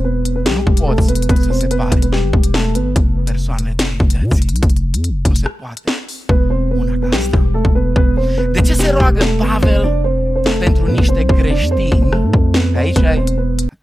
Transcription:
Already playing: E1
0.04 B3 B4
0.25 closed hi-hat
0.36 B3 B4
0.46 B1 G3 G4, snare, closed hi-hat
0.67 E1, kick
0.77 closed hi-hat
0.88 A3 A4
0.98 E1, kick
1.08 B3 B4, closed hi-hat
1.15 closed hi-hat
1.22 closed hi-hat
1.29 E1 B3 B4, kick, closed hi-hat
1.36 closed hi-hat
1.43 closed hi-hat
1.50 C4 C5
1.60 F1, closed hi-hat
1.71 B3 B4, closed hi-hat
1.76 E1
1.92 E1, kick, closed hi-hat
2.02 B3 B4, closed hi-hat
2.13 G3 G4, snare
2.23 G1
2.33 E1, kick
2.44 closed hi-hat
2.54 A3 A4, snare
2.75 G1 B3 B4, closed hi-hat
2.96 F1, kick, closed hi-hat
3.27 closed hi-hat
3.48 E1
3.59 closed hi-hat
3.74 F1
3.79 snare, closed hi-hat
4.00 F1, kick
4.10 closed hi-hat
4.21 C3
4.31 F1, kick
4.42 closed hi-hat
4.49 C2, closed hi-hat
4.56 closed hi-hat
4.63 F1, kick, closed hi-hat
4.70 closed hi-hat
4.76 closed hi-hat
4.94 F2, closed hi-hat
5.04 closed hi-hat
5.09 F1
5.25 F1, kick, closed hi-hat
5.36 closed hi-hat
5.46 cross-stick
5.77 closed hi-hat
5.88 snare
6.09 open hi-hat
6.29 E1 B3 B4, kick
6.50 C4 C5
6.71 B3 B4
7.02 B3 B4
7.12 B1 G3 G4, snare
7.33 E1, kick
7.54 A3 A4
7.65 E1, kick
7.75 B3 B4
7.96 E1 B3 B4, kick
8.17 C4 C5
8.27 F1
8.38 B3 B4
8.43 E1
8.58 E1, kick
8.69 B3 B4
8.79 G3 G4, snare
8.90 G1
9.00 E1, kick
9.21 A3 A4, snare
9.42 G1 B3 B4
9.62 F1 C4 C5, kick
9.84 D4 D5
10.04 C4 C5
10.15 E1
10.36 C4 C5
10.41 F1
10.46 A3 A4, snare
10.67 F1, kick
10.88 C3 B3 B4
10.98 F1, kick
11.09 C4 C5
11.19 C2
11.29 F1 C4 C5, kick
11.50 D4 D5
11.61 F2
11.71 C4 C5
11.76 F1
11.92 F1, kick
12.02 C4 C5
12.13 A3 A4, cross-stick
12.23 A2
12.33 F2, kick
12.54 B3 B4, snare
12.75 C4 C5
12.96 E1 B3 B4, kick, closed hi-hat
13.17 C4 C5
13.27 closed hi-hat
13.38 B3 B4
13.59 closed hi-hat

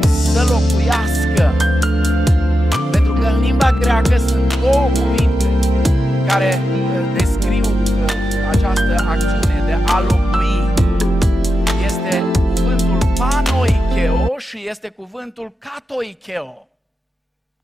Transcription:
Already playing: E3 A3 C4
0.01 D2 D3 F3 A3 C4 D4 A4 C5 F5, kick, closed hi-hat, crash
0.06 A4
0.23 F3 A3 C4 D4, closed hi-hat
0.28 C5
0.48 C4, closed hi-hat
0.70 closed hi-hat
0.92 F4 A6, clap, closed hi-hat
1.15 closed hi-hat
1.35 D2 F3 A3 C4 D4, kick, closed hi-hat
1.40 B4
1.46 C5
1.60 G6, closed hi-hat
1.82 A3 F6, closed hi-hat
2.05 closed hi-hat
2.27 D2 F4, kick, closed hi-hat
2.72 D3 C4 D6, clap, closed hi-hat
2.94 C2, kick, closed hi-hat
3.14 C3 G3 A#3 C4 E4 A#4 C5 G5
3.19 A#4
3.61 C2 C3 E6, kick, closed hi-hat
3.81 G3 A#3 C4 E4, closed hi-hat
3.86 A4
3.93 A#4
4.05 C2 A#3, kick, closed hi-hat
4.28 closed hi-hat
4.51 E4, clap, closed hi-hat
4.73 closed hi-hat
4.93 G3 A#3 C4 E4, closed hi-hat
4.98 A4
5.05 A#4
5.18 C2, kick, closed hi-hat
5.40 G3, closed hi-hat
5.63 closed hi-hat
5.85 C3 E4, kick, closed hi-hat
6.30 A#3, clap, closed hi-hat
6.52 closed hi-hat
6.75 G3
7.17 G1 G2 G3 A#3 D4 F4 D5 G5, kick, closed hi-hat
7.22 A#4
7.40 G3 A#3 D4 F4, closed hi-hat
7.44 C5
7.64 A#3, closed hi-hat
7.86 closed hi-hat
8.09 D4 A6, clap, closed hi-hat
8.31 closed hi-hat
8.52 G1 G3 A#3 D4 F4, kick, closed hi-hat
8.56 A#4
8.76 G6, closed hi-hat
8.98 F3 F6, closed hi-hat
9.21 closed hi-hat
9.43 G1 D4, kick, closed hi-hat
9.88 A#3 D6, clap, closed hi-hat
10.10 G1, kick, closed hi-hat
10.33 F3 E6
10.75 F1 F3 A3 C4 E4 C5 E5 A5, kick, closed hi-hat
10.80 A4
10.98 F3 A3 C4 E4, cross-stick, closed hi-hat
11.02 G4
11.22 F1 E4, kick, closed hi-hat
11.45 closed hi-hat
11.67 A1 A4, clap, closed hi-hat
11.89 closed hi-hat
12.10 F3 A3 C4 E4, closed hi-hat
12.14 G4
12.21 A4
12.35 F1, kick, closed hi-hat
12.57 C4, closed hi-hat
12.79 closed hi-hat
13.01 F1 A4, kick, closed hi-hat
13.17 closed hi-hat
13.31 closed hi-hat
13.46 F2 E4, clap, closed hi-hat
13.68 F1, kick, closed hi-hat
13.91 C4
14.14 C2

